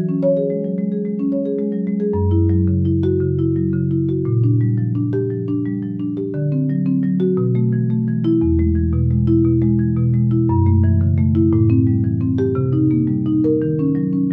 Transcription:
Already playing: E3
0.09 C#4
0.23 C#5
0.37 G#4
0.50 G#3
0.64 F#3
0.78 G#3
0.92 G#4
1.05 G#3
1.19 C#4
1.32 C#5
1.46 G#4
1.59 G#3
1.72 F#3
1.87 G#3
2.00 G#4
2.13 F#2
2.31 E4
2.49 F#3
2.68 C#3
2.85 E4
3.03 F#4
3.20 C#3
3.39 E4
3.56 F#3
3.73 C#3
3.91 E4
4.09 F#4
4.25 A#2
4.44 D4
4.61 G3
4.78 F3
4.95 D4
5.13 G4
5.30 F3
5.48 D4
5.66 G3
5.82 F3
5.99 D4
6.17 G4
6.34 D3
6.52 C4
6.70 F#3
6.86 C4
7.03 F#3
7.20 F#4
7.37 B2
7.55 A3
7.73 E3
7.90 A3
8.08 E3
8.24 E4
8.41 E2
8.59 G#3
8.76 E3
8.93 B2
9.11 G#3
9.27 E4
9.44 B2
9.62 G#3
9.79 E3
9.97 B2
10.14 G#3
10.31 E4
10.49 F#2
10.66 A3
10.84 E3
11.01 C#3
11.18 A3
11.35 E4
11.53 A2
11.70 C4
11.87 G3
12.04 E3
12.21 C4
12.38 G4
12.55 C3
12.73 D#4
12.91 A#3
13.07 G3
13.26 D#4
13.44 A#4
13.62 D#3
13.79 C#4
13.95 F#3
14.13 C#4

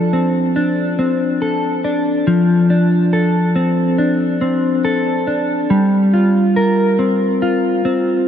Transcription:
Already playing: F3 D4 A4
0.13 C4
0.56 D4
0.99 C4
1.42 A4
1.84 D4
2.27 F3
2.70 D4
3.13 A4
3.56 C4
3.98 D4
4.41 C4
4.85 A4
5.27 D4
5.70 G3
6.14 F4
6.56 A#4
6.99 C4
7.42 F4
7.85 C4

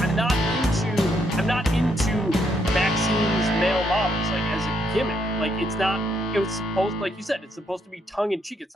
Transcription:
Already playing: C2 A2 E3
0.30 A1 A2 E3 A3, kick, closed hi-hat
0.63 A1 A2 E3, kick, closed hi-hat
0.97 G1 A2 E3, snare, closed hi-hat
1.30 A1 A2 E3, closed hi-hat
1.65 A1 A2 E3, kick, closed hi-hat
1.99 A1 A2 E3, kick, closed hi-hat
2.32 C2 A2 E3, snare, closed hi-hat
2.65 A1 A2 E3, kick, crash
2.69 A3

